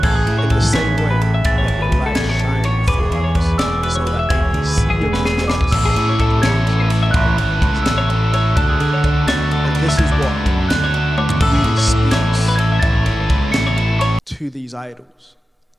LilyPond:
<<
  \new Staff \with { instrumentName = "Glockenspiel" } { \time 6/8 \key a \major \tempo 4. = 84 gis'''4 r8 b'''4. | a'''4. gis'''4 cis'''8 | d'''4 r8 e'''4 r8 | gis'''2~ gis'''8 d'''8 |
e'''4 r8 gis'''4. | fis'''4. e'''4 e'''8 | fis'''4 r8 a'''4. | gis'''4. fis'''4 d'''8 |
e'''4 r8 gis'''4 gis'''8 | a'''4 r8 cis''''4 cis'''8 | }
  \new Staff \with { instrumentName = "Clean electric guitar" } { \time 6/8 \key a \major a'16 gis'8 cis''16 a'8 cis''8 a'16 b'16 a'16 e''16~ | e''16 cis''8 b'8 a'8 cis''16 a'8 cis''8 | b'16 gis'8 cis''16 b'8 d''8 b'16 cis''16 b'16 e''16~ | e''16 cis''8 b'8 gis'8 b'16 gis'8 b'8 |
a'16 gis'8 cis''16 a'8 cis''8 a'16 b'16 a'16 e''16~ | e''16 cis''8 b'8 a'8 cis''16 a'8 cis''8 | a'16 gis'8 cis''16 a'8 cis''8 a'16 b'16 a'16 e''16~ | e''16 d''8 b'8 a'8 cis''16 a'8 cis''8 |
a'16 gis'8 cis''16 a'8 cis''8 a'16 b'16 a'16 e''16~ | e''16 cis''8 b'8 a'8 cis''16 a'8 cis''8 | }
  \new Staff \with { instrumentName = "Overdriven electric guitar" } { \time 6/8 \key a \major r2. | r2. | r2. | r2. |
<a cis' e' a'>8 <a cis' e' a'>8 <a cis' e' a'>8 <a cis' e' a'>8 <a cis' e' a'>8 <a cis' e' a'>8 | <a cis' e' a'>8 <a cis' e' a'>8 <a cis' e' a'>8 <a cis' e' a'>8 <a cis' e' a'>8 <a cis' e' a'>8 | <a d' fis' a'>8 <a d' fis' a'>8 <a d' fis' a'>8 <a d' fis' a'>8 <a d' fis' a'>8 <a d' fis' a'>8 | <a d' fis' a'>8 <a d' fis' a'>8 <a d' fis' a'>8 <a d' fis' a'>8 <a d' fis' a'>8 <a d' fis' a'>8 |
<a cis' e' a'>8 <a cis' e' a'>8 <a cis' e' a'>8 <a cis' e' a'>8 <a cis' e' a'>8 <a cis' e' a'>8 | <a cis' e' a'>8 <a cis' e' a'>8 <a cis' e' a'>8 <a cis' e' a'>8 <a cis' e' a'>8 <a cis' e' a'>8 | }
  \new Staff \with { instrumentName = "Clean electric guitar" } { \time 6/8 \key a \major << { gis'8 e'4 gis'4. | gis'8 e'2~ e'8 | gis'8 gis'4 gis'4. | gis'8 gis'4 gis'4. |
r2. | r2. | r2. | r2. |
r2. | r2. | } \\ { a,4 e4 a,4 | a,4 e8 b,8 cis8 d8 | e4 b4 b,4 | e4 b4 b,4 |
r2. | r2. | r2. | r2. |
r2. | r2. | } >> }
  \new Staff \with { instrumentName = "Fingered electric bass" } { \clef bass \time 6/8 \key a \major a,,8 a,4 a,,4. | a,,8 gis,,8 cis,8 a,,4. | e,,8 e,4 e,,4. | e,,8 d,8 gis,,8 e,,4. |
a,,8 a,4 a,,4. | a,,8 gis,,8 cis,8 a,,4. | d,8 d4 d,4. | d,8 cis,8 fis,8 d,4. |
a,,8 a,4 a,,4. | a,,8 gis,,8 cis,8 a,,4. | }
  \new DrumStaff \with { instrumentName = "Drums" } \drummode { \time 6/8 <cymc bd>8 cymr8 <bd cymr>8 <cymr sn>8 cymr8 cymr8 | <bd cymr>8 cymr8 <bd cymr>8 <cymr sn>8 cymr8 cymr8 | <bd cymr>8 cymr8 <bd cymr>8 <cymr sn>8 cymr8 cymr8 | <bd cymr>8 cymr8 <bd cymr>8 tommh16 sn16 sn16 sn16 sn16 bd16 |
<cymc bd>8 cymr8 <bd cymr>8 <cymr sn>8 cymr8 cymr8 | <bd cymr>8 cymr8 <bd cymr>8 <cymr sn>8 cymr8 cymr8 | <bd cymr>8 cymr8 <bd cymr>8 <cymr sn>8 cymr8 cymr8 | <bd cymr>8 cymr8 <bd cymr>8 <cymr sn>8 cymr8 tommh16 tomfh16 |
<cymc bd>8 cymr8 <bd cymr>8 <cymr sn>8 cymr8 cymr8 | <bd cymr>8 cymr8 <bd cymr>8 <cymr sn>8 cymr8 cymr8 | }
>>